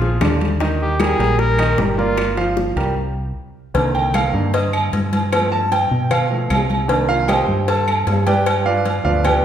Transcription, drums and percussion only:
0.02 high bongo, high conga, low conga
0.21 high bongo, low bongo, high conga, high timbale, low timbale, claves
0.41 high bongo, high conga, high timbale
0.60 high bongo, high conga, high timbale
0.81 high conga
1.00 high bongo, high conga, high timbale, claves
1.19 high conga, high timbale
1.39 high bongo, high conga
1.59 high conga, high timbale, claves
1.78 high bongo, low bongo, high conga
1.99 high conga
2.18 high bongo, high timbale, claves
2.37 high bongo, high conga, high timbale
2.57 high bongo, high conga
2.76 high conga, high timbale
3.74 cowbell, high conga, low agogo
3.94 high conga, low agogo
4.14 cowbell, high conga, low agogo, claves
4.34 high conga
4.53 cowbell, high conga, low agogo
4.73 high conga, low agogo, claves
4.93 cowbell, high conga
5.13 cowbell, high conga, low agogo
5.32 cowbell, low agogo, claves
5.52 high conga
5.72 cowbell, high conga, low agogo
5.91 high conga
6.11 cowbell, high conga, low conga, low agogo, claves
6.30 high conga
6.50 cowbell, high conga, low timbale, low agogo, claves
6.70 high conga, low agogo
6.89 cowbell, high conga, low agogo
7.09 high conga, low agogo
7.28 cowbell, high conga, low agogo, claves
7.48 high conga
7.68 cowbell, high conga, low agogo
7.88 high conga, low agogo, claves
8.07 cowbell, high conga, low timbale
8.27 cowbell, high conga, low agogo
8.46 cowbell, high conga, low agogo, claves
8.66 high conga
8.86 cowbell, high conga, low agogo
9.05 high conga
9.25 cowbell, high conga, low conga, low agogo, claves

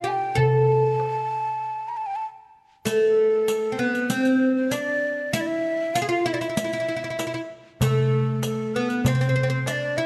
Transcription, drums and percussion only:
0.22 darbuka ka
0.37 darbuka dum
0.84 darbuka ka
1.00 darbuka tek
1.46 darbuka ka
2.86 riq
3.48 riq
3.95 riq
4.10 riq
4.25 riq
4.72 riq
5.34 riq
5.96 riq
6.42 riq
6.57 riq
6.73 riq
7.19 riq
7.81 riq, darbuka dum
8.43 riq, darbuka tek
8.89 riq, darbuka ka
9.05 riq, darbuka dum
9.21 riq
9.66 riq, darbuka tek

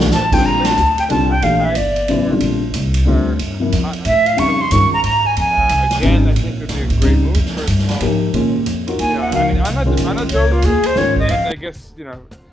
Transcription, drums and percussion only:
0.00 snare
0.11 snare, hi-hat pedal
0.32 kick, crash
0.65 snare, ride
0.77 hi-hat pedal
0.98 ride
1.10 ride
1.42 ride
1.75 hi-hat pedal, ride
1.96 ride
2.08 ride
2.40 ride
2.74 hi-hat pedal, ride
2.94 ride
3.39 ride
3.72 hi-hat pedal, ride
3.93 ride
4.05 hi-hat pedal, ride
4.26 ride
4.38 ride
4.71 hi-hat pedal, ride
5.04 ride
5.37 ride
5.58 kick
5.69 hi-hat pedal, ride
5.91 snare, ride
6.03 ride
6.36 ride
6.69 snare, hi-hat pedal, ride
6.90 kick, ride
7.02 ride
7.35 ride
7.46 snare
7.56 snare
7.67 hi-hat pedal, ride
7.79 snare
7.89 snare, ride
8.01 ride
8.34 ride
8.66 hi-hat pedal, ride
8.88 ride
8.99 ride
9.32 ride
9.53 kick
9.65 hi-hat pedal, ride
9.97 hi-hat pedal, ride
10.18 ride
10.29 ride
10.62 hi-hat pedal, ride
10.83 ride
10.96 snare
11.16 kick
11.29 ride

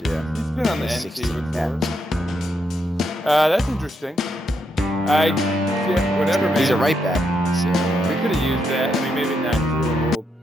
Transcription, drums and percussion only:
0.05 kick, closed hi-hat
0.35 closed hi-hat
0.65 snare, closed hi-hat, tambourine
0.94 closed hi-hat
1.23 kick, closed hi-hat
1.53 closed hi-hat
1.82 snare, closed hi-hat, tambourine
2.12 kick, closed hi-hat
2.27 snare
2.41 closed hi-hat
2.70 closed hi-hat
3.00 snare, closed hi-hat, tambourine
3.29 closed hi-hat
3.59 kick, closed hi-hat
3.89 closed hi-hat
4.18 snare, closed hi-hat, tambourine
4.48 kick, closed hi-hat
4.77 kick, closed hi-hat
5.07 closed hi-hat
5.37 snare, closed hi-hat, tambourine
5.67 closed hi-hat
5.97 kick, closed hi-hat
6.27 closed hi-hat
6.56 snare, closed hi-hat, tambourine
6.86 closed hi-hat
7.15 kick, closed hi-hat
7.45 closed hi-hat
7.74 snare, closed hi-hat, tambourine
8.04 closed hi-hat
8.33 kick, closed hi-hat
8.64 closed hi-hat
8.94 snare, closed hi-hat, tambourine
9.24 closed hi-hat
9.53 kick, closed hi-hat
9.83 closed hi-hat

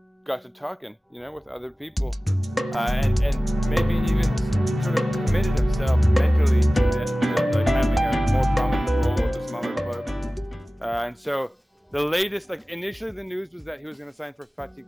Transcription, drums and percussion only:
1.97 kick, closed hi-hat, shaker
2.13 closed hi-hat
2.27 mid tom, shaker
2.43 shaker
2.57 cross-stick, closed hi-hat, shaker
2.73 closed hi-hat
2.87 shaker
3.03 closed hi-hat, mid tom, shaker
3.17 kick, closed hi-hat, shaker
3.32 closed hi-hat
3.47 shaker
3.63 closed hi-hat, shaker
3.77 cross-stick, closed hi-hat, mid tom, shaker
4.07 shaker
4.23 closed hi-hat, shaker
4.38 kick, closed hi-hat, shaker
4.53 closed hi-hat, mid tom
4.67 shaker
4.83 shaker
4.97 cross-stick, closed hi-hat, shaker
5.13 closed hi-hat
5.27 mid tom, shaker
5.43 closed hi-hat, shaker
5.57 kick, closed hi-hat, shaker
5.74 closed hi-hat
5.87 shaker
6.03 closed hi-hat, mid tom, shaker
6.16 cross-stick, closed hi-hat, shaker
6.46 shaker
6.62 closed hi-hat, shaker
6.76 kick, closed hi-hat, mid tom, high conga, shaker
6.92 closed hi-hat
7.07 shaker
7.22 high conga, shaker
7.37 cross-stick, closed hi-hat, low conga, shaker
7.53 closed hi-hat, mid tom
7.67 shaker
7.83 closed hi-hat, high conga, shaker
7.97 kick, closed hi-hat, shaker
8.13 closed hi-hat, low conga
8.26 mid tom, high conga, shaker
8.43 closed hi-hat, shaker
8.57 cross-stick, closed hi-hat, shaker
8.73 high conga
8.87 shaker
9.03 closed hi-hat, mid tom, shaker
9.17 kick, closed hi-hat, high conga, shaker
9.33 closed hi-hat
9.48 shaker
9.62 cross-stick, closed hi-hat, high conga, shaker
9.77 cross-stick, closed hi-hat, mid tom, low conga, shaker
9.93 closed hi-hat
10.07 shaker
10.22 closed hi-hat, high conga, shaker
10.37 kick, closed hi-hat, shaker
10.53 closed hi-hat, mid tom, low conga
10.67 high conga, shaker
10.82 closed hi-hat, shaker
10.97 cross-stick, closed hi-hat, shaker
11.14 high conga
11.27 mid tom, shaker
11.42 closed hi-hat, shaker

